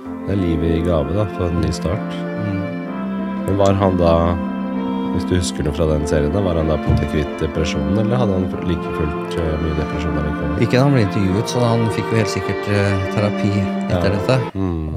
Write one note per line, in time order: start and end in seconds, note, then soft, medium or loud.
0.03 0.36 F2 medium
0.03 1.02 A3 medium
0.03 0.78 C4 medium
0.36 0.65 A3 soft
0.36 0.65 C4 soft
0.36 0.65 F4 soft
0.68 0.97 A3 soft
0.68 0.97 C4 soft
0.68 0.97 F4 soft
0.77 1.00 G4 medium
0.99 2.87 F3 medium
0.99 1.29 A3 soft
0.99 1.29 C4 soft
0.99 1.72 F4 medium
0.99 1.29 F4 soft
0.99 1.96 C5 medium
1.31 1.60 A3 soft
1.31 1.60 C4 soft
1.31 1.61 F4 soft
1.62 1.91 A3 soft
1.62 1.91 C4 soft
1.62 1.91 F4 soft
1.71 1.96 E4 medium
1.94 2.23 A3 soft
1.94 2.23 C4 soft
1.94 2.66 D4 medium
1.94 2.23 F4 soft
1.94 2.87 D5 medium
2.25 2.53 A3 soft
2.25 2.53 C4 soft
2.25 2.54 F4 soft
2.56 2.85 A3 soft
2.56 2.85 C4 soft
2.56 2.85 F4 soft
2.64 2.86 C4 medium
2.87 3.18 C2 medium
2.87 5.63 G3 soft
2.87 3.60 E4 medium
2.87 4.71 C5 medium
3.18 3.47 A#3 soft
3.18 3.47 C4 soft
3.18 3.47 E4 soft
3.50 3.79 A#3 soft
3.50 3.79 C4 soft
3.50 3.79 E4 soft
3.58 3.82 D4 medium
3.80 4.10 A#3 soft
3.80 5.67 C4 medium
3.80 4.11 C4 soft
3.80 4.11 E4 soft
4.14 4.42 A#3 soft
4.14 4.42 C4 soft
4.14 4.42 E4 soft
4.46 4.73 A#3 soft
4.46 4.73 C4 soft
4.46 4.74 E4 soft
4.74 5.03 A#3 soft
4.74 5.03 C4 soft
4.74 5.04 E4 soft
4.74 5.21 A#4 medium
5.06 5.34 A#3 soft
5.06 5.34 C4 soft
5.06 5.35 E4 soft
5.20 5.67 G4 soft
5.37 5.65 A#3 soft
5.37 5.65 C4 soft
5.37 5.65 E4 soft
5.66 5.98 F2 medium
5.66 7.55 A3 medium
5.66 6.40 C4 medium
5.66 6.63 A4 medium
5.99 6.27 A3 soft
5.99 6.27 C4 soft
5.99 6.27 F4 soft
6.30 6.58 A3 soft
6.30 6.58 C4 soft
6.30 6.58 F4 soft
6.38 6.62 G4 medium
6.61 6.88 A3 soft
6.61 6.89 C4 soft
6.61 7.33 F4 medium
6.61 6.89 F4 soft
6.61 7.56 D5 medium
6.92 7.19 A3 soft
6.92 7.20 C4 soft
6.92 7.20 F4 soft
7.22 7.50 A3 soft
7.22 7.50 C4 soft
7.22 7.50 F4 soft
7.31 7.54 E4 medium
7.53 8.51 G3 medium
7.53 7.82 A3 soft
7.53 7.82 C4 soft
7.53 8.30 D4 medium
7.53 7.82 F4 soft
7.53 8.52 C5 medium
7.85 8.16 A3 soft
7.85 8.16 C4 soft
7.85 8.16 F4 soft
8.20 8.49 A3 soft
8.20 8.49 C4 soft
8.20 8.49 F4 soft
8.29 8.55 C4 medium
8.51 8.83 A1 medium
8.51 9.43 F3 medium
8.51 9.26 F4 medium
8.51 9.48 A4 medium
8.83 9.11 A3 soft
8.83 9.11 C4 soft
8.83 9.11 F4 soft
9.14 9.42 A3 soft
9.14 9.42 C4 soft
9.14 9.42 F4 soft
9.24 9.48 E4 medium
9.45 11.30 F3 medium
9.45 9.73 A3 soft
9.45 9.73 C4 soft
9.45 10.85 D4 medium
9.45 9.74 F4 soft
9.45 9.95 D5 medium
9.77 10.04 A3 soft
9.77 10.04 C4 soft
9.77 10.04 F4 medium
9.94 11.27 C5 medium
10.07 10.34 A3 soft
10.07 10.35 C4 soft
10.07 10.35 F4 soft
10.38 10.65 A3 soft
10.38 10.65 C4 soft
10.38 10.65 F4 soft
10.68 10.95 A3 soft
10.68 10.95 C4 soft
10.68 10.95 F4 soft
10.83 11.08 E4 medium
10.99 11.26 A3 soft
10.99 11.26 C4 soft
10.99 11.27 F4 soft
11.06 11.30 F4 medium
11.27 11.58 A#1 medium
11.27 12.17 E3 medium
11.27 13.91 G4 loud
11.27 12.20 A#4 medium
11.60 11.86 G3 soft
11.60 11.86 D4 soft
11.60 11.86 F4 medium
11.89 12.15 G3 soft
11.89 12.15 D4 soft
11.89 12.15 F4 soft
12.17 13.04 D3 medium
12.17 12.43 G3 soft
12.17 12.43 D4 soft
12.17 12.43 F4 medium
12.17 13.91 D5 medium
12.46 12.72 G3 soft
12.46 12.72 D4 soft
12.46 12.73 F4 soft
12.75 13.01 G3 soft
12.75 13.02 D4 soft
12.75 13.01 F4 soft
13.03 13.91 G3 medium
13.03 13.30 G3 soft
13.03 13.30 D4 soft
13.03 13.31 F4 soft
13.34 13.60 G3 soft
13.34 13.60 D4 soft
13.34 13.61 F4 soft
13.63 13.89 G3 soft
13.63 13.89 D4 soft
13.63 13.89 F4 soft
13.91 14.20 C2 medium
13.91 14.50 E3 medium
13.91 14.50 A4 loud
13.91 14.34 C5 medium
14.20 14.46 G3 soft
14.20 14.46 C4 soft
14.20 14.46 E4 soft
14.34 14.50 A#4 medium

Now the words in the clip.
Det er livet i gave, da, for en ny start. mm. Men var han da, hvis du husker noe fra den serien, var han da på en måte kvitt depresjonen, eller hadde han like fullt mye depresjon allikevel? Ikke da han ble intervjuet, så han fikk jo helt sikkert terapi etter Ja. dette. Mm.